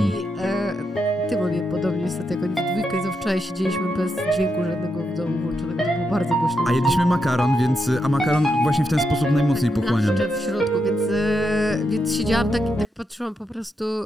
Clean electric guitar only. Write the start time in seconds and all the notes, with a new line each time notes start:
Already playing: C#5
0.43 C#5
0.97 D#5
2.57 F5
2.84 C#5
3.65 C#5
4.18 D#5
5.06 C#5
5.79 F5
6.31 A#5
6.58 C6
6.85 A#5
7.39 G#5
8.20 F#5
8.45 G#5
8.97 F5
9.24 C#5
10.08 C5
10.20 C5
10.60 A#4